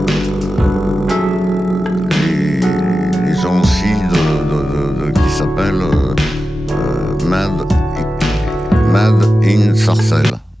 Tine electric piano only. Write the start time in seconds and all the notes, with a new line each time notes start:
Already playing: G3 D4 F#4 A4 B4
0.58 G3 D4 F#4 A4 B4
1.08 F#3 C#4 G#4 A4 E5
2.61 F#3 C#4 G#4 A4 F#5
3.13 C#5 F#5
3.38 F#5 B5
3.64 E5 A5
3.89 C#5 F#5
4.13 D#3 D#4 F4 G4 D5
5.15 D3 D4 E4 F#4 C#5
6.68 D3 D4 E4 F#4 C#5
7.45 E5 A5
7.71 C#5 F#5 A5
7.96 B4 E5
8.22 A4 D5 F#5
8.47 F#4 C#5 E5
8.71 A3 E4 F#4 B4 C#5